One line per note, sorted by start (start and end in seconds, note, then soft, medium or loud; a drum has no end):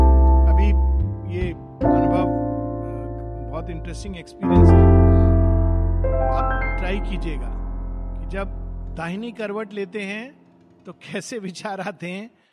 0.00 0.97 C2 medium
0.00 4.52 A3 soft
0.00 1.79 C4 soft
0.00 4.56 E4 soft
0.00 4.57 G4 medium
0.00 0.60 A5 medium
1.00 1.38 G2 medium
1.41 1.79 C3 medium
1.81 4.02 A1 medium
1.81 4.54 C4 soft
1.81 4.55 D4 soft
1.85 4.56 F4 soft
4.07 muted upright bass stroke soft
4.43 8.83 F2 medium
4.50 8.90 F3 medium
4.55 8.91 F1 medium
4.55 8.96 A3 medium
4.62 9.02 E4 medium
4.69 9.09 G4 medium
6.04 10.40 C5 soft
6.12 10.48 E5 soft
6.21 10.57 G5 soft
6.29 10.65 C6 soft
6.39 10.75 E6 soft
6.51 10.87 G6 soft
6.61 10.97 C7 soft